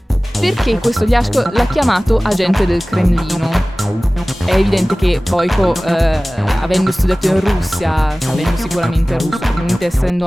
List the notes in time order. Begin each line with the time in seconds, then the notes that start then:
0.10 F2, kick, shaker
0.23 snare
0.34 G#2, open hi-hat
0.47 A#2, snare
0.59 F3, kick, snare, clap, shaker
0.72 F3
0.84 C3, open hi-hat, shaker
0.96 F2, closed hi-hat, high woodblock
1.08 kick, shaker
1.20 G#2, closed hi-hat
1.33 A#2, open hi-hat, shaker
1.46 F3, high woodblock
1.57 F3, kick, snare, clap, shaker
1.70 C3, high woodblock
1.82 F2, open hi-hat, shaker
1.95 closed hi-hat
2.07 G#2, kick, shaker
2.19 A#2, snare
2.31 F3, open hi-hat, shaker
2.44 F3
2.55 C3, kick, snare, clap, shaker
2.69 F2
2.80 open hi-hat, shaker
2.93 G#2, snare, high woodblock
3.05 A#2, kick, shaker
3.17 F3, clap, closed hi-hat, high woodblock
3.29 F3, open hi-hat, shaker
3.42 C3, snare
3.54 F2, kick, snare, clap, shaker
3.79 G#2, open hi-hat, high woodblock, shaker
3.92 A#2
4.03 F3, kick, shaker
4.16 F3, snare
4.28 C3, open hi-hat
4.40 F2, snare
4.52 kick, snare, clap, shaker
4.65 G#2
4.77 A#2, open hi-hat, shaker
4.90 F3, closed hi-hat, high woodblock
5.02 F3, kick, shaker
5.14 C3, closed hi-hat
5.27 F2, open hi-hat, shaker
5.39 high woodblock
5.51 G#2, kick, snare, clap, shaker
5.64 A#2, high woodblock
5.75 F3, open hi-hat, shaker
5.88 F3, closed hi-hat
6.00 C3, kick, shaker
6.13 F2, snare
6.25 open hi-hat, shaker
6.37 G#2
6.49 A#2, kick, snare, clap, shaker
6.62 F3
6.74 F3, open hi-hat, shaker
6.87 C3, snare, high woodblock
6.99 F2, kick, shaker
7.11 clap, closed hi-hat, high woodblock
7.23 D#3, open hi-hat, shaker
7.36 F2, snare
7.47 D#2, kick, snare, clap, shaker
7.60 F2
7.72 F2, open hi-hat, high woodblock, shaker
7.85 F2
7.97 A#2, kick, shaker
8.10 snare
8.22 C3, open hi-hat
8.34 D#3, snare, low conga
8.46 A#3, kick, snare, clap, shaker
8.59 A#3
8.71 F3, open hi-hat, shaker
8.83 A#2, closed hi-hat, high woodblock
8.95 kick, shaker
9.08 C3, closed hi-hat
9.20 D#3, open hi-hat, low conga, shaker
9.33 A#3, high woodblock
9.44 A#3, kick, snare, clap, shaker
9.57 F3, high woodblock
9.69 A#2, open hi-hat, shaker
9.82 closed hi-hat
9.94 C3, kick, shaker
10.06 D#3, snare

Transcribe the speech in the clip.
perché questo Liashko l'ha chiamato agente del Cremlino. È evidente che Boiko, eh, avendo studiato in Russia, sapendo sicuramente il russo, probabilmente essendo